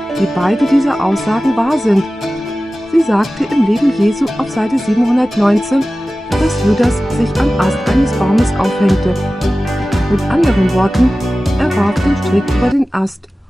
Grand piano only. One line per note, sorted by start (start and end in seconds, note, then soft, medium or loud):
0.00 0.14 E4 medium
0.10 0.66 D4 medium
0.60 1.10 E4 medium
1.12 1.88 E4 medium
6.32 6.85 B4 loud
6.84 7.37 A4 loud
7.36 7.62 B4 loud
7.63 7.88 C#5 loud
7.87 8.13 B4 loud
8.11 8.38 A4 medium
8.38 8.57 G4 medium
8.57 8.64 C#5 medium
8.64 9.37 B4 loud